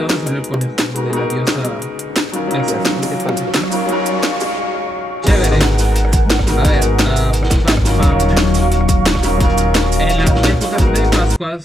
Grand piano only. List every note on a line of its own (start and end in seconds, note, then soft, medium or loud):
0.00 0.92 G#3 medium
0.00 0.93 B3 medium
0.00 0.94 D#4 medium
0.00 0.95 F#4 medium
0.00 0.95 A#4 medium
0.94 1.08 G#3 medium
0.94 1.10 B3 medium
0.94 1.11 D#4 medium
0.94 1.11 F#4 medium
0.94 1.12 A#4 medium
1.09 2.30 G#3 medium
1.09 2.31 B3 medium
1.09 2.32 D#4 medium
1.14 2.32 F#4 medium
1.14 2.33 A#4 loud
2.32 2.46 F#3 medium
2.32 2.47 C#4 medium
2.32 2.49 D#4 medium
2.32 2.49 F4 medium
2.32 2.50 A#4 medium
2.47 3.68 F#3 medium
2.47 3.69 C#4 medium
2.47 3.69 D#4 medium
2.52 3.70 F4 medium
2.52 3.71 A#4 loud
3.70 3.84 F#3 medium
3.70 3.86 C#4 medium
3.70 3.87 D#4 medium
3.70 3.87 F4 medium
3.70 3.88 A#4 medium
3.85 4.56 F#3 medium
3.85 4.57 C#4 medium
3.85 4.58 D#4 medium
3.91 4.59 F4 medium
3.91 4.59 A#4 loud
5.23 6.44 G#3 medium
5.23 6.45 B3 medium
5.23 6.45 D#4 medium
5.28 6.46 F#4 medium
5.28 6.47 A#4 loud
6.46 6.60 G#3 medium
6.46 6.61 B3 medium
6.46 6.63 D#4 medium
6.46 6.63 F#4 medium
6.46 6.64 A#4 medium
6.61 7.82 G#3 medium
6.61 7.82 B3 medium
6.61 7.83 D#4 medium
6.66 7.84 F#4 medium
6.66 7.85 A#4 loud
7.84 7.98 F#3 medium
7.84 8.00 C#4 medium
7.84 8.01 D#4 medium
7.84 8.01 F4 medium
7.84 8.01 A#4 medium
7.99 9.20 F#3 medium
7.99 9.21 C#4 medium
7.99 9.21 D#4 medium
8.04 9.22 F4 medium
8.04 9.23 A#4 loud
9.22 9.35 F#3 medium
9.22 9.37 C#4 medium
9.22 9.39 D#4 medium
9.22 9.39 F4 medium
9.22 9.39 A#4 medium
9.37 10.22 F#3 medium
9.37 10.23 C#4 medium
9.37 10.25 D#4 medium
9.42 10.26 F4 medium
9.42 10.27 A#4 loud
10.23 10.75 F#3 medium
10.23 10.76 C#4 medium
10.23 10.76 D#4 medium
10.28 10.77 F4 medium
10.28 10.78 A#4 medium
10.75 11.36 G#3 medium
10.75 11.36 B3 medium
10.75 11.36 D#4 medium
10.80 11.36 F#4 medium
10.80 11.36 A#4 loud